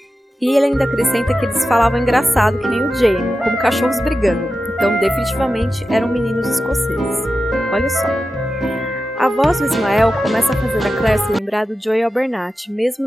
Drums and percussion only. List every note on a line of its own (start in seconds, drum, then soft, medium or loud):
9.44 kick medium
9.71 snare medium
9.98 kick medium
10.25 snare medium
10.52 kick medium
10.80 snare medium
11.07 kick medium
11.34 snare medium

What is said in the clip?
E ele ainda acrescenta que eles falavam engraçado que nem o Jamie, como cachorros brigando. Então, definitivamente eram meninos escoceses. Olha só. A voz do Ismael começa a fazer a Claire se lembrar do Joey Albernat, mesmo